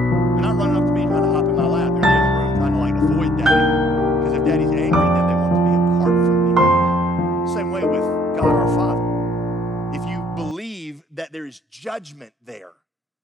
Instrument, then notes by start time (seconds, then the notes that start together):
grand piano
Already playing: B1 B2 B5 B6
0.12 F3
0.61 D4
1.10 G4
1.59 F3
2.02 C2 A5 A6
2.55 G2
3.02 D#3
3.46 A#3 G5 G6
3.97 G4
4.46 D#3
4.91 F2 D5 D6
5.51 F3
6.05 A#3 F4
6.57 F2 C5 C6
7.18 F3
7.82 A3 D#4
8.41 A#1 F3 A#3 D4 A#4 A#5